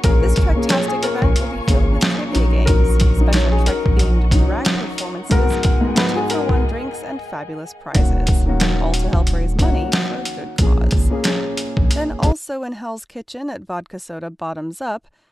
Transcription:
0.00 5.28 A#4 medium
0.00 5.28 C#6 medium
0.00 closed hi-hat medium
0.04 0.34 A#1 loud
0.04 0.51 A#2 medium
0.04 0.52 A#3 medium
0.04 0.52 C#4 medium
0.04 0.53 G#4 loud
0.04 0.66 A#4 medium
0.04 2.33 F5 medium
0.04 2.33 G#5 medium
0.04 kick loud
0.36 0.54 G#1 medium
0.36 kick medium
0.36 closed hi-hat medium
0.54 0.69 A#2 loud
0.54 0.70 A#3 loud
0.54 0.70 C#4 medium
0.54 0.71 G#4 loud
0.69 1.62 A#2 loud
0.69 1.62 A#3 medium
0.69 1.63 C#4 medium
0.69 1.63 G#4 loud
0.69 0.86 C#5 medium
0.69 snare loud
0.69 closed hi-hat loud
0.88 1.01 G#4 medium
1.03 1.51 A#4 medium
1.03 closed hi-hat medium
1.22 1.35 A#1 medium
1.22 kick medium
1.36 closed hi-hat loud
1.55 1.61 G#1 soft
1.67 1.98 G#1 loud
1.67 2.34 A#2 loud
1.67 2.34 A#3 medium
1.67 2.32 C#4 medium
1.67 2.35 G#4 loud
1.67 kick loud
1.67 closed hi-hat medium
2.01 snare loud
2.01 closed hi-hat medium
2.32 3.70 A#1 loud
2.32 2.64 F#3 loud
2.32 2.65 C#4 loud
2.32 2.66 D#4 loud
2.32 5.28 D#5 medium
2.32 7.91 F#5 medium
2.32 closed hi-hat medium
2.66 3.14 F#3 loud
2.66 3.15 C#4 medium
2.66 3.15 D#4 loud
2.66 3.29 A#4 loud
2.66 kick loud
2.66 closed hi-hat loud
3.00 kick loud
3.00 closed hi-hat medium
3.18 3.31 F#3 medium
3.18 3.32 C#4 medium
3.18 3.33 D#4 loud
3.32 4.25 F#3 loud
3.32 4.25 C#4 loud
3.32 4.26 D#4 loud
3.32 3.50 C#5 medium
3.32 snare loud
3.32 closed hi-hat loud
3.52 3.65 G#4 medium
3.66 4.15 A#4 medium
3.66 closed hi-hat medium
3.86 4.45 A#1 medium
3.86 kick medium
3.99 closed hi-hat loud
4.31 5.24 F#3 medium
4.31 5.25 C#4 medium
4.31 5.26 D#4 loud
4.31 kick loud
4.31 closed hi-hat medium
4.65 snare loud
4.65 closed hi-hat medium
4.98 closed hi-hat medium
5.29 5.77 G#2 medium
5.29 5.78 G#3 medium
5.29 5.78 B3 medium
5.29 5.79 F#4 loud
5.29 7.92 G#4 medium
5.29 5.94 A#4 loud
5.29 7.92 D#5 medium
5.29 7.92 G#5 medium
5.29 kick loud
5.29 closed hi-hat loud
5.50 snare soft
5.63 kick loud
5.63 closed hi-hat medium
5.81 5.94 G#2 medium
5.81 5.95 G#3 medium
5.81 5.96 B3 medium
5.81 5.97 F#4 loud
5.95 6.62 G#2 loud
5.95 6.63 G#3 medium
5.95 6.63 B3 medium
5.95 6.64 F#4 loud
5.95 6.14 B4 medium
5.95 snare loud
5.95 closed hi-hat medium
6.16 6.29 G#4 medium
6.30 6.61 A#4 medium
6.30 closed hi-hat medium
6.49 kick medium
7.93 9.08 D#1 loud
7.93 8.41 D#3 medium
7.93 8.42 A#3 medium
7.93 8.42 C#4 medium
7.93 8.43 F#4 loud
7.93 kick loud
7.93 closed hi-hat medium
8.27 kick medium
8.27 closed hi-hat medium
8.46 8.59 D#3 loud
8.46 8.60 A#3 medium
8.46 8.61 C#4 medium
8.46 8.62 F#4 loud
8.60 9.53 D#3 loud
8.60 9.53 A#3 medium
8.60 9.53 C#4 medium
8.60 9.54 F#4 loud
8.60 snare loud
8.60 closed hi-hat loud
8.94 closed hi-hat medium
9.13 9.72 D#1 medium
9.13 kick medium
9.27 closed hi-hat loud
9.59 10.51 D#3 medium
9.59 10.52 A#3 medium
9.59 10.52 C#4 medium
9.59 10.53 F#4 loud
9.59 kick loud
9.59 closed hi-hat medium
9.92 snare loud
9.92 closed hi-hat medium
10.25 closed hi-hat medium
10.58 10.89 A#1 loud
10.58 11.06 A#2 medium
10.58 11.06 A#3 medium
10.58 11.07 C#4 medium
10.58 11.07 G#4 loud
10.58 kick loud
10.58 closed hi-hat loud
10.91 11.09 G#1 medium
10.91 kick medium
10.91 closed hi-hat medium
11.09 11.23 A#2 medium
11.09 11.24 A#3 medium
11.09 11.25 C#4 medium
11.09 11.26 G#4 loud
11.24 12.17 A#2 loud
11.24 12.17 A#3 medium
11.24 12.18 C#4 medium
11.24 12.18 G#4 loud
11.24 snare loud
11.24 closed hi-hat loud
11.57 closed hi-hat medium
11.77 11.90 A#1 medium
11.77 kick medium
11.91 closed hi-hat medium
12.10 12.16 G#1 soft
12.22 12.32 G#1 medium
12.22 12.32 A#2 loud
12.22 12.32 A#3 medium
12.22 12.32 C#4 medium
12.22 12.32 G#4 loud
12.22 kick medium
12.22 closed hi-hat medium

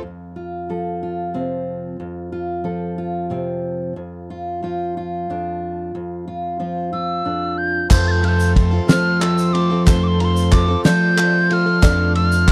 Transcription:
0.03 1.99 F2 soft
0.36 1.02 F4 soft
0.70 2.64 F3 soft
0.70 2.64 A4 soft
1.03 2.32 F4 soft
1.34 1.95 C3 soft
1.34 1.96 C4 soft
2.00 3.96 F2 soft
2.32 2.98 F4 soft
2.64 4.62 F3 soft
2.64 4.30 A4 soft
2.98 4.30 F4 soft
3.30 3.92 C3 soft
3.30 3.93 C4 soft
3.96 5.29 F2 soft
4.30 4.63 F4 soft
4.63 6.59 F3 soft
4.63 4.97 F4 soft
4.97 6.26 F4 soft
5.30 5.94 F2 soft
5.30 5.91 D4 soft
5.95 7.24 F2 medium
6.28 6.59 F4 soft
6.60 7.87 F3 soft
6.60 6.91 F4 soft
6.93 9.87 F4 soft
6.93 7.59 E6 medium
7.25 9.87 F2 soft
7.25 7.87 D4 soft
7.58 7.90 G6 medium
7.89 9.83 F1 medium
7.89 8.78 F2 loud
7.89 9.83 F2 medium
7.89 8.23 F3 medium
7.89 8.67 F3 medium
7.89 8.21 A3 medium
7.89 8.67 A3 medium
7.89 8.67 C4 medium
7.89 8.22 C4 medium
7.89 11.78 F4 medium
7.89 8.23 F4 medium
7.89 12.52 A4 medium
7.89 8.67 A4 medium
7.89 8.24 A4 medium
7.89 11.78 C5 medium
7.89 8.68 C5 medium
7.89 12.52 A5 medium
7.89 8.09 G6 loud
7.89 kick loud
7.89 clap medium
7.89 crash loud
7.89 shaker loud
8.08 8.26 G6 loud
8.08 8.12 A6 medium
8.22 8.54 A3 medium
8.22 8.55 C4 medium
8.22 8.56 F4 medium
8.22 8.56 A4 medium
8.22 8.29 F6 medium
8.22 ride medium
8.28 8.52 G6 loud
8.40 shaker medium
8.55 8.72 A3 medium
8.55 8.72 C4 medium
8.55 8.72 F4 medium
8.55 8.70 A4 medium
8.55 kick medium
8.55 ride medium
8.55 shaker soft
8.71 8.87 C4 soft
8.71 8.88 F4 soft
8.71 8.88 A4 medium
8.88 9.21 F3 medium
8.88 9.65 F3 medium
8.88 9.89 F3 loud
8.88 9.19 A3 medium
8.88 9.65 A3 medium
8.88 9.65 C4 medium
8.88 9.20 C4 medium
8.88 9.21 F4 medium
8.88 9.65 A4 medium
8.88 9.22 A4 medium
8.88 9.66 C5 medium
8.88 9.22 F6 loud
8.88 snare loud
8.88 clap soft
8.88 ride medium
8.88 shaker loud
9.20 9.51 A3 medium
9.20 9.53 C4 medium
9.20 9.54 F4 medium
9.20 9.54 A4 medium
9.20 9.55 E6 medium
9.20 clap loud
9.20 ride medium
9.38 shaker medium
9.53 9.70 A3 medium
9.53 9.70 C4 medium
9.53 9.70 F4 medium
9.53 9.69 A4 medium
9.53 9.86 D6 medium
9.53 ride medium
9.70 9.86 C4 soft
9.70 9.86 F4 medium
9.70 9.86 A4 medium
9.86 11.79 F1 medium
9.86 11.79 F2 medium
9.86 10.75 F2 loud
9.86 10.19 F3 medium
9.86 10.63 F3 medium
9.86 10.18 A3 medium
9.86 10.63 A3 medium
9.86 10.19 C4 medium
9.86 10.64 C4 medium
9.86 10.20 F4 loud
9.86 10.64 A4 medium
9.86 10.20 A4 medium
9.86 10.64 C5 loud
9.86 10.05 C6 loud
9.86 kick loud
9.86 clap medium
9.86 ride medium
9.86 shaker medium
10.04 10.22 C6 loud
10.04 10.09 D6 medium
10.19 10.50 A3 medium
10.19 10.51 C4 medium
10.19 10.53 F4 medium
10.19 10.53 A4 medium
10.19 10.26 A#5 medium
10.19 ride medium
10.25 10.54 C6 loud
10.37 shaker medium
10.52 10.68 A3 medium
10.52 10.69 C4 medium
10.52 10.68 F4 medium
10.52 10.67 A4 medium
10.52 10.84 D6 loud
10.52 kick medium
10.52 clap loud
10.52 ride medium
10.52 shaker soft
10.68 10.84 C4 soft
10.68 10.85 F4 soft
10.68 10.84 A4 medium
10.84 11.61 F3 medium
10.84 11.17 F3 medium
10.84 11.84 F3 medium
10.84 11.61 A3 medium
10.84 11.16 A3 medium
10.84 11.61 C4 medium
10.84 11.17 C4 medium
10.84 11.18 F4 medium
10.84 11.61 A4 medium
10.84 11.18 A4 medium
10.84 11.62 D5 medium
10.84 11.49 G6 loud
10.84 snare loud
10.84 clap soft
10.84 ride medium
10.84 shaker loud
11.17 11.48 A3 medium
11.17 11.49 C4 medium
11.17 11.50 F4 medium
11.17 11.51 A4 medium
11.17 clap loud
11.17 ride medium
11.49 11.66 A3 medium
11.49 11.67 C4 medium
11.49 11.66 F4 medium
11.49 11.65 A4 medium
11.49 11.54 G6 loud
11.49 ride medium
11.53 12.15 F6 loud
11.66 11.83 C4 soft
11.66 11.82 A4 medium
11.82 12.52 F1 medium
11.82 12.52 F2 medium
11.82 12.52 F2 loud
11.82 12.15 F3 medium
11.82 12.52 F3 medium
11.82 12.13 A3 medium
11.82 12.52 A3 medium
11.82 12.52 D4 medium
11.82 12.15 D4 medium
11.82 12.52 F4 medium
11.82 12.15 F4 medium
11.82 12.52 A4 medium
11.82 12.16 A4 medium
11.82 12.52 D5 medium
11.82 kick loud
11.82 clap loud
11.82 ride medium
11.82 shaker loud
12.14 12.46 A3 medium
12.14 12.47 D4 medium
12.14 12.48 F4 medium
12.14 12.49 A4 medium
12.14 12.27 E6 loud
12.14 ride medium
12.27 12.52 F6 loud
12.32 shaker medium
12.47 12.52 A3 medium
12.47 12.52 D4 medium
12.47 kick medium
12.47 clap medium
12.47 ride medium
12.47 shaker soft

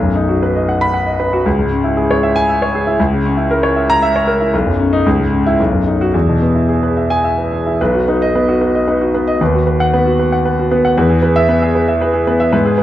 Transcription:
0.00 1.42 B1 medium
0.00 0.24 F#2 medium
0.15 0.37 D#4 medium
0.29 0.50 F#4 medium
0.43 0.63 B4 medium
0.56 0.76 D#5 medium
0.69 0.89 F#5 medium
0.81 1.02 B5 medium
0.94 1.15 F#5 medium
1.07 1.28 D#5 medium
1.20 1.41 B4 medium
1.33 1.46 F#4 medium
1.46 2.95 C#2 medium
1.59 1.80 G#2 medium
1.72 1.92 C#4 medium
1.84 2.05 E4 medium
1.97 2.18 G#4 medium
2.11 2.31 C#5 medium
2.23 2.44 E5 medium
2.36 2.56 G#5 loud
2.49 2.69 E5 medium
2.62 2.82 C#5 medium
2.75 2.94 G#4 medium
2.87 2.99 E4 medium
2.99 4.49 C#2 medium
3.12 3.32 C#3 medium
3.25 3.45 C#4 medium
3.37 3.58 E4 medium
3.51 3.71 A#4 medium
3.63 3.84 C#5 medium
3.76 3.97 E5 medium
3.90 4.10 A#5 loud
4.02 4.22 E5 medium
4.16 4.35 C#5 medium
4.27 4.48 A#4 medium
4.41 4.53 E4 medium
4.53 5.04 B1 medium
4.66 4.87 F#2 medium
4.79 5.00 C#4 medium
4.93 5.06 D#4 medium
5.06 5.58 C#2 medium
5.20 5.41 G#2 medium
5.33 5.54 C#4 medium
5.46 5.59 E4 medium
5.60 6.12 B1 medium
5.73 5.94 F#2 soft
5.87 6.08 D#4 medium
6.01 6.14 F#4 medium
6.14 7.76 E2 medium
6.28 6.50 B2 medium
6.42 6.64 B3 medium
6.55 6.77 E4 soft
6.69 6.91 G#4 medium
6.83 7.05 B4 medium
6.97 7.19 E5 medium
7.10 7.32 G#5 medium
7.24 7.46 E5 medium
7.38 7.60 B4 soft
7.52 7.74 G#4 medium
7.67 7.80 E4 medium
7.81 9.37 B1 medium
7.81 8.03 B4 medium
7.94 8.16 F#4 medium
8.08 8.30 D#4 medium
8.08 8.30 B4 medium
8.22 8.43 D#5 medium
8.35 8.56 B3 medium
8.35 8.56 B4 medium
8.49 8.69 F#4 medium
8.61 8.82 D#4 medium
8.61 8.82 B4 medium
8.75 8.96 D#5 medium
8.88 9.09 D#4 medium
8.88 9.09 B4 medium
9.01 9.22 F#4 medium
9.14 9.35 B3 medium
9.14 9.35 B4 medium
9.28 9.41 D#5 medium
9.41 10.93 D#2 medium
9.41 9.62 B4 medium
9.54 9.75 F#4 medium
9.67 9.88 B4 medium
9.80 10.01 F#5 medium
9.94 10.14 B3 medium
9.94 10.14 B4 medium
10.06 10.27 F#4 medium
10.19 10.40 B4 medium
10.32 10.53 F#5 medium
10.45 10.66 B4 medium
10.59 10.79 F#4 medium
10.71 10.92 B3 medium
10.71 10.92 B4 medium
10.85 10.97 F#5 medium
10.97 12.49 E2 medium
10.97 11.18 B4 medium
11.10 11.30 G#4 medium
11.22 11.43 B4 medium
11.36 11.56 E5 medium
11.49 11.69 B3 medium
11.49 11.70 B4 medium
11.62 11.83 G#4 medium
11.75 11.96 B4 medium
11.88 12.09 E5 medium
12.01 12.22 B4 medium
12.14 12.35 G#4 medium
12.27 12.48 B3 medium
12.27 12.48 B4 medium
12.40 12.53 E5 medium
12.52 12.83 G#2 medium
12.52 12.73 B4 medium
12.66 12.83 G#4 medium
12.78 12.83 B4 medium

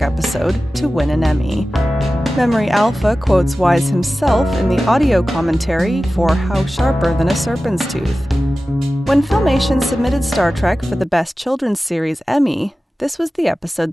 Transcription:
0.00 0.20 D#2 medium
0.00 1.70 D#3 medium
0.00 1.71 B3 medium
0.00 1.71 C#4 medium
0.24 snare loud
0.24 closed hi-hat medium
0.36 0.58 G#1 medium
0.49 kick medium
0.49 snare soft
0.49 closed hi-hat medium
0.74 0.96 B2 medium
0.74 closed hi-hat medium
1.00 kick medium
1.00 closed hi-hat medium
1.13 1.44 B2 medium
1.25 kick loud
1.25 closed hi-hat medium
1.50 1.61 G#2 medium
1.50 closed hi-hat soft
1.73 2.07 C#2 medium
1.73 4.22 C#3 medium
1.73 4.23 B3 medium
1.73 4.23 E4 medium
1.73 kick medium
1.73 closed hi-hat medium
2.01 kick medium
2.01 snare soft
2.01 closed hi-hat medium
2.13 2.45 E2 medium
2.26 snare loud
2.26 closed hi-hat medium
2.51 2.72 E2 medium
2.51 snare soft
2.51 closed hi-hat medium
2.76 snare medium
2.76 closed hi-hat medium
2.89 3.10 B1 medium
3.02 kick medium
3.02 closed hi-hat medium
3.27 3.48 C#3 medium
3.27 kick loud
3.27 closed hi-hat medium
3.52 closed hi-hat medium
3.64 3.96 C#3 medium
3.77 closed hi-hat medium
4.02 4.13 G#1 medium
4.02 closed hi-hat medium
4.26 4.59 F#2 medium
4.26 6.74 F#3 medium
4.26 6.75 E4 medium
4.26 6.75 A#4 medium
4.26 kick loud
4.26 closed hi-hat medium
4.53 kick medium
4.53 snare soft
4.53 closed hi-hat medium
4.65 4.97 A#2 medium
4.78 snare medium
4.78 closed hi-hat medium
5.03 5.24 A#2 medium
5.03 kick medium
5.03 closed hi-hat medium
5.28 snare medium
5.28 closed hi-hat medium
5.40 5.62 E2 medium
5.53 kick medium
5.53 closed hi-hat medium
5.79 6.00 F#3 medium
5.79 closed hi-hat medium
6.04 kick medium
6.04 closed hi-hat medium
6.16 6.48 F#3 medium
6.29 kick loud
6.29 snare soft
6.29 closed hi-hat medium
6.53 6.64 C#2 medium
6.53 snare soft
6.53 closed hi-hat medium
6.77 7.11 C#2 medium
6.77 9.26 C#3 medium
6.77 9.27 B3 medium
6.77 9.27 E4 medium
6.77 kick loud
6.77 closed hi-hat medium
7.04 kick medium
7.04 closed hi-hat medium
7.17 7.49 E2 medium
7.30 snare medium
7.30 closed hi-hat medium
7.55 7.76 E2 medium
7.55 closed hi-hat medium
7.80 snare loud
7.80 closed hi-hat medium
7.92 8.14 B1 medium
8.05 kick medium
8.05 snare soft
8.05 closed hi-hat medium
8.31 8.52 C#3 medium
8.31 kick loud
8.31 closed hi-hat medium
8.56 closed hi-hat medium
8.68 9.00 C#3 medium
8.81 closed hi-hat medium
9.06 9.16 G#1 medium
9.06 snare soft
9.06 closed hi-hat medium
9.30 9.63 B1 loud
9.30 11.04 D#3 medium
9.30 11.04 B3 medium
9.30 11.04 C#4 medium
9.30 kick loud
9.30 closed hi-hat medium
9.57 kick medium
9.57 closed hi-hat medium
9.69 10.01 D#2 medium
9.82 snare loud
9.82 closed hi-hat medium
10.07 10.28 D#2 medium
10.07 kick medium
10.07 closed hi-hat medium
10.32 snare loud
10.32 closed hi-hat medium
10.44 10.66 G#1 medium
10.57 kick medium
10.57 closed hi-hat soft
10.82 11.04 B2 medium
10.82 closed hi-hat medium

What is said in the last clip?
episode to win an Emmy. Memory Alpha quotes Wise himself in the audio commentary for How Sharper Than a Serpent's Tooth. When Filmation submitted Star Trek for the Best Children's Series Emmy, this was the episode